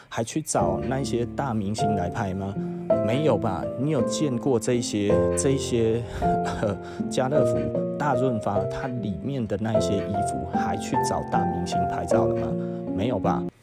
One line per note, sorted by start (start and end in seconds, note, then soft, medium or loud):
0.59 2.88 D2 soft
0.59 1.76 F4 soft
0.59 1.83 D5 medium
1.02 2.51 A2 soft
1.78 2.89 D3 soft
1.78 2.88 A4 soft
1.78 2.94 F5 medium
2.56 2.91 F3 soft
2.90 5.07 A2 soft
2.90 3.97 C5 medium
2.90 3.59 E5 medium
3.27 4.69 E3 soft
3.63 4.01 D5 medium
3.99 5.07 A3 soft
3.99 4.78 C5 medium
4.74 5.10 C4 soft
5.10 7.33 F2 medium
5.10 6.20 A4 medium
5.10 6.26 C5 medium
5.49 6.96 C3 soft
6.22 7.34 F3 soft
6.22 7.33 A4 medium
6.22 7.40 F5 medium
6.99 7.36 A3 soft
7.35 8.52 A#2 soft
7.35 8.51 A#4 medium
7.35 7.72 D#5 medium
7.75 8.53 F3 soft
7.75 8.16 C#5 medium
8.14 8.56 D#5 medium
8.55 9.72 C3 soft
8.55 9.72 A#4 soft
8.55 9.43 E5 medium
8.97 9.74 G3 soft
9.74 12.09 F2 soft
9.74 10.91 A4 medium
9.74 10.91 C5 soft
9.74 10.16 E5 medium
10.14 10.94 C3 soft
10.14 10.52 F5 medium
10.53 12.08 A3 soft
10.53 10.95 G5 medium
10.94 11.72 C3 soft
10.94 11.35 A5 medium
11.33 12.10 F3 soft
11.33 11.74 G5 medium
11.72 12.11 C3 soft
11.72 12.13 F5 medium
12.11 13.49 A#2 medium
12.11 13.49 F4 soft
12.11 13.49 A#4 medium
12.11 13.49 C#5 medium
12.50 13.23 F3 soft
12.87 13.49 C#4 soft
13.24 13.49 F3 soft